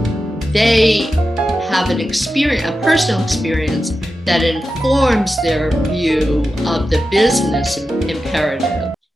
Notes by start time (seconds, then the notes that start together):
Already playing: F#3 G#3 B3 D4
0.05 E2, ride
0.41 D2, hi-hat pedal, ride
0.64 snare, ride
0.76 C#2, ride
0.81 D#4 D#5
1.00 muted upright bass stroke, snare
1.12 D#2, hi-hat pedal, ride
1.17 F4 A#4 C#5 F5
1.37 G#4 C#5 F5 G#5, ride
1.48 F2, ride
1.53 F#4 A#4 C#5 F#5
1.72 snare
1.85 G#2 F3 G#3 A#3 C#4, hi-hat pedal, ride
2.08 muted upright bass stroke, ride
2.21 C3, ride
2.26 D#4 D#5
2.45 kick
2.57 A#2, hi-hat pedal, ride
2.62 E4 A#4 C5 E5
2.82 G4 D5 E5 G5, snare
2.94 A2, ride
2.99 F#4 F#5
3.18 snare
3.30 G2 E3 A3 A#3 D4, hi-hat pedal, ride
3.54 muted upright bass stroke, kick
3.66 F#2 D#3 F#3 A#3 C#4, snare, ride
3.90 kick
4.02 F2, hi-hat pedal, ride
4.26 D#3 F#3 A#3 D#4, ride
4.38 D#2, ride
4.55 G#5
4.63 snare
4.69 A#5
4.75 C#2, hi-hat pedal, ride
4.81 B5
5.01 G#5
5.11 C2, ride
5.16 F#5
5.38 F5
5.47 A#1 D#5, hi-hat pedal, ride
5.71 D#3 A3 C4 C#4 D5, kick, ride
5.84 F1, ride
5.89 D#5
6.09 A4
6.18 A1 D#3 A3 C4 C#4, hi-hat pedal, ride
6.44 ride
6.54 A#1 F3 G#3 A#3 C#4, snare, ride
6.80 kick
6.90 D#2
6.94 A#5, hi-hat pedal, ride
7.13 G5, muted upright bass stroke
7.18 snare, ride
7.26 C#2 F3 G#3 A#3 C#4 G#5, ride
7.54 F5
7.63 D#2 C#5, hi-hat pedal, ride
7.86 F3 G#3 B3 D#4 A#4, muted upright bass stroke, ride
8.00 F2 B4, ride
8.13 D#2, snare
8.24 B1 C#5, snare
8.36 F#2, hi-hat pedal, ride
8.42 D#5
8.60 F5, snare, ride
8.73 E2, high tom
8.78 E5
8.85 high tom